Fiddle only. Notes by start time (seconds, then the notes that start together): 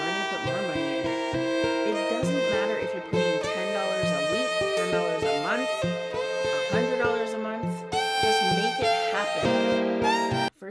Already playing: G4
0.47 C5
1.06 A#4
1.35 C5
1.94 D#5
2.25 C5
3.14 C5
3.43 D#5
5.25 F5
5.53 D#5
5.82 C5
6.13 C5
7.92 G5
8.84 F5
9.15 D#5
9.45 C5
10.04 A#5
10.33 G5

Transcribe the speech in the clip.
I'm going to put more money in it. It doesn't matter if you're putting $10 a week, $10 a month, $100 a month, just make it happen. For